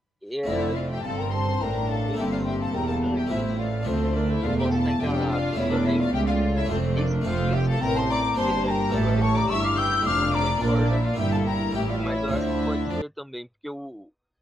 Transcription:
0.43 cello section F2, harpsichord A3 C4 F4, violin section E5
0.47 double bass section F1, harpsichord F2, viola section A3, violin section E4, flute C5 D5
0.75 violin section F4 F5, flute D5
0.90 violin section G4 G5, flute E5
1.03 double bass section G1, cello section G2, harpsichord G2, viola section C4, violin section A4 A5, flute F5
1.18 violin section A#4 A#5, flute G5
1.31 violin section C5 C6, flute A5
1.60 double bass section A1, cello section A2, harpsichord A2, viola section D4, violin section A#4 A#5, flute G5
1.88 violin section A4 A5, flute F5
2.14 harpsichord A#3 C4 E4, violin section G5
2.18 double bass section G1, cello section G2, harpsichord G2, viola section C4, violin section G4, flute E5
2.32 violin section F4 F5, flute D5
2.45 violin section G4 G5, flute E5
2.60 violin section A4 A5, flute F5
2.74 double bass section E1, harpsichord E2, cello section E2, viola section G3, violin section A#4 A#5, flute G5
2.88 violin section A4 A5, flute F5
3.16 violin section G4 G5, flute E5
3.27 harpsichord A3 C4 F4, flute C5, violin section E5
3.31 double bass section A1, cello section A2, harpsichord A2, viola section A3, violin section E4
3.58 violin section F4 F5, flute D5
3.83 harpsichord A3 D4 F4
3.87 double bass section D2, cello section D2, harpsichord D2, violin section C4 C5, flute A4
4.15 violin section D4 D5, flute A#4
4.30 violin section E4 E5, flute C5
4.44 double bass section E1, harpsichord E2, cello section E2, violin section F4 F5, flute D5
4.58 violin section G4 G5, flute E5
4.72 violin section A4 A5, flute G5
4.76 flute F5
5.00 double bass section F1, cello section F2, harpsichord F2, viola section D4, violin section G4 G5, flute E5
5.28 violin section F4 F5, flute D5
5.53 double bass section E1, harpsichord A3 C#4 G4, violin section E4 E5
5.57 cello section E2, harpsichord E2, viola section C#4, flute C#5
5.71 violin section D4 D5, flute A#4
5.85 violin section E4 E5, flute C#5
5.99 violin section F4 F5, flute D5
6.13 cello section C#2, double bass section C#2, harpsichord C#2, viola section A3, violin section G4 G5, flute E5
6.27 violin section F4 F5, flute D5
6.55 violin section E4 E5, flute C#5
6.65 harpsichord A3 D4 F4
6.69 double bass section F1, cello section F2, harpsichord F2, viola section A3, violin section C4 C5, flute A4
6.97 violin section D4 D5, flute A#4
7.22 cello section F2, harpsichord A3 C4 A4
7.26 double bass section F1, harpsichord F2, violin section F4 F5, flute C5
7.53 violin section G4 G5, flute E5
7.68 violin section A4 A5, flute F5
7.81 double bass section A1, cello section A2, harpsichord A2, viola section C4, violin section A#4 A#5, flute G5
7.96 violin section C5 C6, flute A5
8.10 violin section D5 D6, flute A#5
8.33 harpsichord A#3 D4 G4
8.38 double bass section G1, harpsichord G2, cello section G2, viola section G4, violin section C5 C6, flute A5
8.66 violin section A#4 A#5, flute A5
8.71 flute G5
8.89 harpsichord A3 C#4 E4
8.93 double bass section A1, harpsichord A2, cello section A2, violin section A4 A5, flute E5
9.21 violin section C#5 C#6, flute A5
9.35 violin section D5 D6, flute A#5
9.49 double bass section G1, harpsichord G2, cello section G2, viola section E4, violin section E5 E6, flute C#6
9.64 violin section F5 F6, flute D6
9.77 violin section G5 G6, flute E6
10.01 harpsichord A3 D4 F4
10.05 double bass section F1, harpsichord F2, cello section F2, viola section D4, violin section F5 F6, flute D6
10.33 violin section D5 D6, flute A#5
10.57 harpsichord A#3 D4 F4
10.62 double bass section A#1, harpsichord A#2, cello section A#2, viola section D4, violin section D4 D5, flute A#4
10.89 violin section E4 E5, flute C5
11.03 violin section F4 F5, flute D5
11.14 cello section G2, harpsichord A#3 E4 G4, violin section G4
11.18 double bass section G1, harpsichord G2, viola section E4, flute E5, violin section G5
11.32 violin section A4 A5, flute F5
11.46 violin section A#4 A#5, flute G5
11.71 cello section A2, harpsichord A3 C#4 G4, violin section G4
11.75 double bass section A1, harpsichord A2, viola section E4, flute E5, violin section G5
11.89 violin section F4 F5, flute D5
12.03 violin section E4 E5, flute C#5
12.28 harpsichord A3 D4 F4, violin section E4 E5
12.33 double bass section D2, cello section D3, harpsichord D3, viola section D4, flute C5
12.90 double bass section F2, cello section F3, harpsichord F3, violin section D4 D5, flute A4

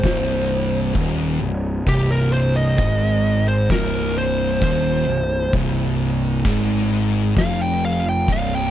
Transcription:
Already playing: lead electric guitar C5
0.03 picked electric bass C1, distorted electric guitar C2, kick, snare, crash
0.95 picked electric bass D#1, distorted electric guitar D#2, kick, crash
1.41 picked electric bass C1, distorted electric guitar C2
1.87 picked electric bass C1, distorted electric guitar C2, lead electric guitar G4, kick, crash
2.11 lead electric guitar A#4
2.33 lead electric guitar C5
2.56 lead electric guitar D#5
2.78 picked electric bass G#1, distorted electric guitar G#2, kick, crash
3.48 lead electric guitar C5
3.70 picked electric bass C1, distorted electric guitar C2, lead electric guitar A#4, kick, snare, crash
4.18 lead electric guitar C5
4.61 picked electric bass D#1, distorted electric guitar D#2, lead electric guitar C5, kick, crash
5.07 picked electric bass C1, distorted electric guitar C2
5.53 picked electric bass C1, distorted electric guitar C2, kick, crash
6.45 picked electric bass G#1, distorted electric guitar G#2, kick, crash
7.36 picked electric bass F1, distorted electric guitar F2, lead electric guitar F5, kick, snare, crash
7.61 lead electric guitar G5
7.85 lead electric guitar F5
8.09 lead electric guitar G5
8.28 picked electric bass C1, distorted electric guitar C2, kick, crash
8.32 lead electric guitar F5
8.55 lead electric guitar G5

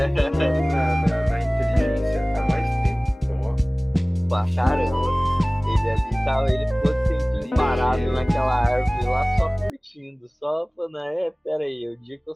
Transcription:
Already playing: fingered electric bass C#2, grand piano F4 C#5
0.18 grand piano C#4 A#4, muted fingered electric bass stroke, kick, closed hi-hat
0.30 fingered electric bass D#2, grand piano C#4 E4
0.34 grand piano G4 A#4, closed hi-hat
0.38 flute D#5
0.55 closed hi-hat
0.59 flute F5
0.70 flute G5, closed hi-hat
0.90 closed hi-hat
1.05 fingered electric bass A#1, snare
1.10 flute D#5
1.26 flute F5, kick, closed hi-hat
1.41 closed hi-hat
1.45 flute E5
1.62 closed hi-hat
1.73 fingered electric bass G#1, grand piano B3 D#4, kick, closed hi-hat
1.78 grand piano C4 G4 A#4, flute D5
1.97 closed hi-hat
2.02 flute D#5
2.12 flute F5, closed hi-hat
2.35 flute G5, closed hi-hat
2.49 fingered electric bass A#1, snare
2.71 closed hi-hat
2.85 kick, closed hi-hat
3.05 kick, closed hi-hat
3.21 fingered electric bass C2, closed hi-hat
3.43 closed hi-hat
3.58 kick, closed hi-hat
3.78 closed hi-hat
3.94 fingered electric bass F2, snare
4.15 closed hi-hat
4.30 closed hi-hat
4.51 closed hi-hat
4.63 fingered electric bass F1, grand piano C4 D#4, kick, closed hi-hat
4.68 grand piano G4 A4, flute A5
4.86 closed hi-hat
4.92 flute B5
5.03 flute C6, closed hi-hat
5.24 snare, closed hi-hat
5.39 fingered electric bass G1, snare
5.43 flute A5
5.62 flute B5, closed hi-hat
5.75 flute A5, kick, closed hi-hat
5.96 muted fingered electric bass stroke, kick, closed hi-hat
6.11 fingered electric bass A1, flute G5, closed hi-hat
6.33 flute F5, closed hi-hat
6.48 flute D#5, kick, closed hi-hat
6.67 flute C5, closed hi-hat
6.83 fingered electric bass B1, snare
7.05 kick, closed hi-hat
7.20 closed hi-hat
7.42 closed hi-hat
7.52 grand piano B3 D#4
7.56 fingered electric bass E1, grand piano F#4 G#4, kick, closed hi-hat
7.76 closed hi-hat
7.93 closed hi-hat
8.15 closed hi-hat
8.28 fingered electric bass G#1, flute G#5, snare
8.51 closed hi-hat
8.64 flute F#5, kick, closed hi-hat
8.86 flute G#5, kick, closed hi-hat
9.00 fingered electric bass F#1, flute F#5, closed hi-hat
9.22 closed hi-hat
9.37 flute E5, kick, closed hi-hat
9.58 flute D#5, closed hi-hat

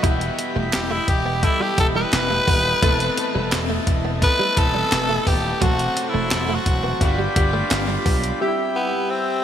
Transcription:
Already playing: overdriven electric guitar B3, harmonium D#5 B5
0.02 slap bass E1, overdriven electric guitar E2 B2 E3, synth keys G3 B3 E4 G4, clean electric guitar E4, harmonium E4 G5, kick, closed hi-hat
0.21 closed hi-hat
0.38 muted clean electric guitar stroke, closed hi-hat
0.56 slap bass E1, clean electric guitar A3
0.73 slap bass E1, tenor saxophone G4, snare, clap, closed hi-hat
0.91 clean electric guitar A3, tenor saxophone E4
1.08 slap bass E1, tenor saxophone G4, muted clean electric guitar stroke, kick, closed hi-hat
1.25 clean electric guitar B3
1.42 overdriven electric guitar E2 B2 E3, synth keys G3 B3 E4 A4, tenor saxophone E4, kick, closed hi-hat
1.60 clean electric guitar G3, tenor saxophone G4
1.77 slap bass E1, overdriven electric guitar B2 E3, synth keys G3 B3 E4 G4, tenor saxophone A4, muted clean electric guitar stroke, kick, closed hi-hat
1.96 clean electric guitar G3, tenor saxophone B4
2.13 slap bass E1, muted clean electric guitar stroke, snare, clap, closed hi-hat
2.30 clean electric guitar A3
2.48 slap bass D#1, clean electric guitar B3, kick, open hi-hat
2.82 slap bass E1, overdriven electric guitar A2 E3 A3, clean electric guitar A3, synth keys B3 C4 E4 A4, harmonium A5, kick, closed hi-hat
3.00 closed hi-hat
3.18 muted clean electric guitar stroke, closed hi-hat
3.35 slap bass E1, clean electric guitar G3
3.52 slap bass E1, snare, clap, closed hi-hat
3.70 clean electric guitar A3
3.87 slap bass E1, muted clean electric guitar stroke, kick, closed hi-hat
4.05 clean electric guitar B3
4.22 overdriven electric guitar A2 E3 A3, synth keys B3 C4 E4 A4, tenor saxophone B4, kick, closed hi-hat
4.39 clean electric guitar G3
4.56 slap bass E1, overdriven electric guitar E3 A3, synth keys B3 C4 E4 B4, tenor saxophone A4, muted clean electric guitar stroke, kick, closed hi-hat
4.74 clean electric guitar G3
4.92 slap bass E1, muted clean electric guitar stroke, snare, clap, closed hi-hat
5.09 clean electric guitar A3
5.26 slap bass D#1, clean electric guitar B3, tenor saxophone G4, kick, open hi-hat
5.61 slap bass E1, overdriven electric guitar F#2 C3 F#3, clean electric guitar F#3, synth keys A3 C4 F#4 A4, harmonium F#4 C5, tenor saxophone F#4, kick, closed hi-hat
5.79 closed hi-hat
5.96 muted clean electric guitar stroke, closed hi-hat
6.02 tenor saxophone F#4
6.09 tenor saxophone E4
6.14 slap bass E1, clean electric guitar A3
6.31 slap bass E1, snare, clap, closed hi-hat
6.49 clean electric guitar A3
6.55 tenor saxophone F#4
6.66 slap bass E1, muted clean electric guitar stroke, kick, closed hi-hat
6.84 clean electric guitar B3
7.00 slap bass G1, overdriven electric guitar G2 D3 G3, synth keys B3 D4 F4 G4, harmonium F4 D5 G5 B5, kick, closed hi-hat
7.19 clean electric guitar G3
7.35 slap bass G1, overdriven electric guitar D3 G3, synth keys B3 D4 F4 G4, muted clean electric guitar stroke, kick, closed hi-hat
7.53 clean electric guitar A3
7.71 slap bass G1, muted clean electric guitar stroke, snare, clap, closed hi-hat
7.88 clean electric guitar G3
8.06 slap bass B1, clean electric guitar B3, kick, open hi-hat
8.24 closed hi-hat
8.41 synth keys G3 C4 D4 G4, harmonium E4 E5 G5
8.48 synth keys E4
8.76 tenor saxophone B3
9.10 tenor saxophone C4

